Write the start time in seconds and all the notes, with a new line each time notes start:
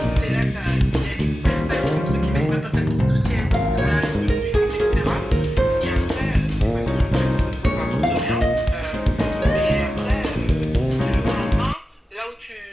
Already playing: A#3 D#4 D5 D#5
0.04 A#1
0.16 muted fretless electric bass stroke, kick, hi-hat pedal, ride
0.29 C2
0.42 ride
0.54 muted fretless electric bass stroke
0.66 C2, snare, hi-hat pedal, ride
0.81 kick
0.93 C2, snare, ride
1.06 muted fretless electric bass stroke
1.19 D2, hi-hat pedal, ride
1.44 D#2 G3 C#4 F4 C5, kick, snare
1.69 G3 C#4 F4 C5, muted fretless electric bass stroke, snare, hi-hat pedal
1.84 D#3, snare
1.97 high tom
2.09 C#2
2.23 hi-hat pedal, high tom
2.34 D#3, mid tom
2.49 mid tom
2.73 D#2, hi-hat pedal, mid tom
2.87 mid tom
2.99 C2 C5, mid tom
3.24 A#1, floor tom, hi-hat pedal
3.39 floor tom
3.51 G#1 F#3 C#4 F4 A#4 F5, kick, ride
3.77 C#5, hi-hat pedal, ride
3.89 D#2
4.02 muted fretless electric bass stroke, snare, ride
4.15 G#2
4.28 A#4, kick, hi-hat pedal, ride
4.54 G#4, kick, ride
4.69 snare
4.79 F#3 C#4 F4 G#4 A#4, muted fretless electric bass stroke, hi-hat pedal, ride
4.93 G#1, kick, ride
5.04 G#1 F#3 C#4 F4 C5, snare, ride
5.18 muted fretless electric bass stroke
5.31 D#2 A#4, kick, hi-hat pedal, ride
5.44 ride
5.56 G#1 F3 C#4 D#4 C5 C#5, kick, ride
5.71 muted fretless electric bass stroke
5.83 F2 C#5, hi-hat pedal, ride
5.96 kick, snare, ride
6.09 snare, ride
6.21 G#1
6.35 G#1, kick, hi-hat pedal, ride
6.49 snare, ride
6.61 A#2, kick, ride
6.86 C2 F3 C#4 D#4 C#5, hi-hat pedal, ride
7.00 muted fretless electric bass stroke, kick, ride
7.11 C2 F3 C#4 D#4 C5, snare, ride
7.39 kick, hi-hat pedal, ride
7.51 muted fretless electric bass stroke, ride
7.64 A#1 G#3 C#4 D#4 C#5, kick, ride
7.91 hi-hat pedal, ride
8.03 F2 F5
8.16 muted fretless electric bass stroke, snare, ride
8.29 A#2
8.41 D#5, kick, hi-hat pedal, ride
8.56 snare
8.67 kick, ride
8.82 snare
8.93 G#3 C#4 D#4 C5, muted fretless electric bass stroke, hi-hat pedal, ride
9.06 A#1, kick, ride
9.18 A#1 G#3 C#4 D#4 D#5, snare, ride
9.32 muted fretless electric bass stroke
9.42 D#2 G#3 D#4 F4 C#5 D#5, kick, hi-hat pedal, ride
9.58 ride
9.70 C#2, ride
9.84 muted fretless electric bass stroke
9.97 G#2, hi-hat pedal, ride
10.10 kick, ride
10.23 snare, ride
10.36 A#1
10.49 D#2, kick, hi-hat pedal, ride
10.63 ride
10.75 C3, kick, ride
10.90 snare
10.99 C2 G#3 D#4 F4 C#5, hi-hat pedal, ride
11.14 kick, ride
11.24 A#1 G#3 D#4 F4 C#5, snare, ride
11.52 G#1, kick, hi-hat pedal, ride
11.65 ride